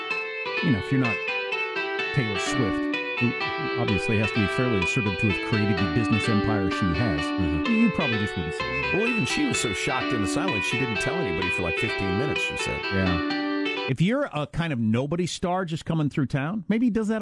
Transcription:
clean electric guitar
Already playing: F#4 A4
0.11 A4 C5
0.46 G4 B4
0.57 F#4 A4
1.05 A4 C5
1.28 G4 B4
1.52 F#4 A4
1.76 E4 G4
1.99 F#4 A4
2.35 E4 G4
2.46 D4 F#4
2.94 F#4 B4
3.17 F#4 A4
3.41 E4 G4
3.88 G4 B4
4.24 F#4 A4
4.35 E4 G4
4.82 G4 B4
5.06 G4 B4
5.30 E4 A4
5.53 E4 G4
5.77 D4 F#4
6.12 F#4 A4
6.24 D4 G4
6.71 D4 G4
6.94 D4 F#4
7.18 D4 F#4
7.65 A4 C5
8.00 G4 B4
8.12 F#4 A4
8.60 A4 C5
8.83 G4 B4
9.07 F#4 A4
9.30 E4 G4
9.54 F#4 A4
9.89 E4 G4
10.01 D4 F#4
10.48 F#4 B4
10.71 F#4 A4
10.95 E4 G4
11.42 G4 B4
11.77 F#4 A4
11.89 E4 G4
12.36 G4 B4
12.59 F#4 A4
12.83 E4 G4
13.06 D4 F#4
13.30 D4 G4
13.66 F#4 A4
13.77 G4 B4

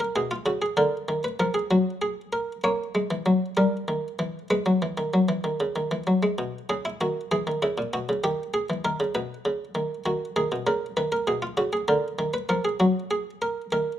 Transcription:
harpsichord
0.00 A#4
0.16 B2 G#4
0.31 F4
0.46 C#3 F#4
0.62 G#4
0.77 D3 A#4
1.08 D#3
1.24 B4
1.40 F3 A#4
1.54 G#4
1.71 F#3 F#4
2.02 G#4
2.33 A#4
2.64 A#3 C#5
2.95 G#3
3.11 E3
3.26 F#3
3.57 G3 A#4
3.88 D#3
4.19 E3
4.50 G#3 B4
4.66 F#3
4.82 E3
4.98 D#3
5.14 F#3
5.29 E3
5.44 D#3
5.60 C#3
5.76 D#3
5.91 E3
6.07 F#3
6.23 G#3
6.38 B2
6.69 C#3 G#4
6.85 E4
7.01 D#3 F#4
7.32 E3 G#4
7.47 D#3
7.62 C#3 E4
7.78 A#2
7.93 B2 F#4
8.09 C#3
8.24 D#3 G4
8.54 G#4
8.70 E3
8.85 D#3 A#4
9.00 C#3
9.15 B2 B4
9.45 C#3
9.75 D#3
10.06 D#3 F#4
10.36 D#3 G#4
10.52 B2
10.67 C#3 A#4
10.97 D#3 B4
11.12 A#4
11.27 B2 G#4
11.42 F4
11.57 C#3 F#4
11.73 G#4
11.88 D3 A#4
12.19 D#3
12.34 B4
12.49 F3 A#4
12.65 G#4
12.80 F#3 F#4
13.11 G#4
13.42 A#4
13.72 D#3 A#4

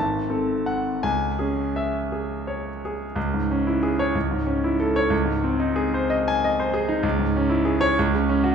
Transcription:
grand piano
Already playing: G#1 A5
0.30 C4 A4
0.66 F#5
1.03 C#2 G#5
1.39 C#4 G#4
1.76 E5
2.12 G#4
2.47 C#5
2.85 G#4
3.16 C#2
3.34 G#2
3.51 C#4
3.67 E4
3.83 G#4
3.99 C#5
4.15 C#2
4.31 G#2
4.47 C#4
4.64 E4
4.80 A4
4.96 C#5
5.10 C#2
5.25 G#2
5.44 C4
5.59 D#4
5.76 G#4
5.94 C5
6.10 D#5
6.28 G#5
6.44 D#5
6.60 C5
6.74 G#4
6.88 D#4
7.03 C#2
7.19 G#2
7.36 C#4
7.50 E4
7.65 G#4
7.81 C#5
7.99 C#2
8.15 C#3
8.29 C#4
8.44 F#4

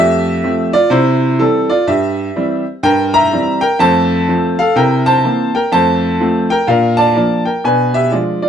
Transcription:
grand piano
Already playing: F2 A3 G4 E5
0.44 F3 A3 C4
0.73 F4 D5
0.90 C3 E4 C5
1.39 E3 G3 C4 A4
1.69 F4 D5
1.87 G2 G4 E5
2.36 E3 G3 C4
2.83 G2 A#4 G5
3.14 E5 A#5
3.33 E3 G3 C4
3.61 A#4 G5
3.79 F2 A3 C5 A5
4.28 F3 A3 C4
4.59 A4 F5
4.76 C3 E4 A#4 G5
5.06 C5 A5
5.24 E3 A#3 C4
5.55 A#4 G5
5.72 F2 A3 C5 A5
6.20 F3 A3 C4
6.50 A#4 G5
6.67 A#2 D4 A#4 F5
6.97 D5 A5
7.16 F3 A#3 D4
7.45 A#4 G5
7.64 B2 D4 B4 G#5
7.94 G4 E5
8.12 F3 G#3 D4 F4 D5
8.42 F4 D5

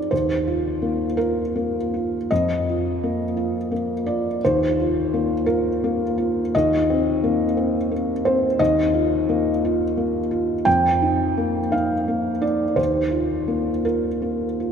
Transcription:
felt piano
Already playing: C4 D#4 G#4 D5
0.11 D#2 C5
0.47 F4
0.82 A#3
1.17 F4 A#4
1.56 A#3
1.94 F4
2.31 F2 D#5
2.69 F4
3.03 A#3
3.37 F4
3.71 A#3
4.06 F4 D5
4.45 D#2 C5
4.80 F4
5.14 A#3
5.46 F4 A#4
5.84 A#3
6.18 F4
6.55 D#2 D#5
6.90 C4
7.24 A#3
7.57 C4
7.91 A#3
8.25 C4 C5
8.59 D#2 D#5
8.94 F4
9.29 A#3
9.65 F4
9.97 A#3
10.31 F4
10.65 F2 G5
11.02 D#4
11.37 A#3
11.72 D#4 F5
12.08 A#3
12.41 D#4 D5
12.76 D#2 C5
13.12 F4
13.48 A#3
13.85 F4 A#4
14.22 A#3
14.60 F4

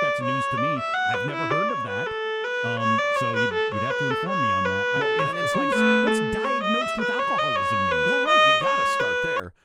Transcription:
viola
Already playing: D5
0.23 C#5
0.58 D5
0.79 E5
0.94 F#5
1.14 B4
1.31 E4
1.51 D5
1.69 C#5
1.89 B4
2.07 A4
2.44 B4
2.79 C#5
2.98 D5
3.16 C#5
3.36 B4
3.53 A4
3.74 C#5
3.90 B4
4.11 A4
4.28 C#5
4.65 B4
5.01 A4
5.19 C#5
5.35 D5
5.54 C#5
5.72 A3 B4
6.07 A4
6.44 C#5
6.63 D#5
6.81 E5
7.01 B4
7.19 C#5
7.38 D#5
7.56 C#5
7.92 B4
8.28 D#5
8.63 C#5
8.99 B4
9.37 C#5

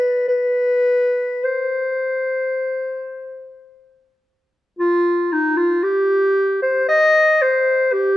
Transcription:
clarinet
Already playing: B4
0.28 B4
1.44 C5
4.79 F4
5.33 D#4
5.57 F4
5.83 G4
6.62 C5
6.89 D#5
7.42 C5
7.92 G4

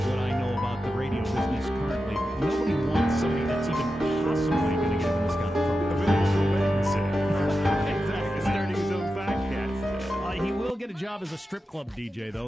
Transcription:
grand piano
Already playing: G1 G5
0.03 G4
0.30 F5
0.57 B5
0.84 G4
1.11 D2
1.36 C2 G5
1.64 G4
1.90 D#5
2.16 C6
2.42 D#4 G4
2.67 G2
2.94 D#1 D#2 G5
3.22 G4
3.48 D#5
3.73 C6
4.00 D#4 G4
4.26 D#3
4.51 F1 F2 G#5
4.78 G#4
5.04 D5
5.29 D6
5.55 D4 G#4
5.81 F3
6.06 G1 G2 G5
6.34 G4
6.60 D5
6.86 B5
7.13 D4 G4
7.39 D3
7.65 G#1 G#2 G5
7.91 G4
8.20 C5
8.46 G2 G5
8.74 G4
9.01 F5
9.28 C2 G5
9.55 G4
9.83 D#5
10.10 C6
10.39 C4 G4

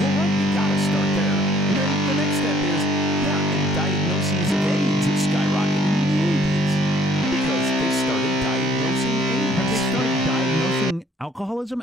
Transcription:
distorted electric guitar
Already playing: G2 D3 G3
1.73 G2 D3 G3
4.48 G2 D3 G3
7.24 C3 G3 C4
9.99 C3 G3 C4

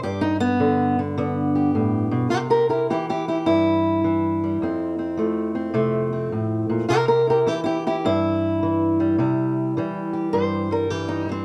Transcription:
steel-string acoustic guitar
0.03 G2 G4
0.21 D#4
0.40 B3
0.60 D3
0.99 D3
1.18 D3 B3
1.55 G4
1.75 A2
2.11 B2
2.30 C3 G4 A#4
2.50 G4 A#4
2.69 E4 G4 A#4
2.90 E3 E4 G4
3.09 E4 G4
3.28 E4 G4
3.46 G2 E4
4.04 E3
4.44 G3
4.62 F2 C4
4.99 C4
5.17 F3 A3
5.55 C4
5.74 C3 A3
6.13 C4
6.32 A2
6.70 A#2
6.89 C3 G4 A#4
7.08 G4 A#4
7.27 E4 G4 A#4
7.46 E3 E4 G4
7.64 E4 G4
7.87 E4 G4
8.05 G2 E4
8.63 E3
9.00 G3
9.18 C3 G3
9.77 E3 G3
10.13 G4
10.33 G2 C5
10.71 G3 A#4
10.90 E3 G4
11.08 D#4
11.29 E3 C4

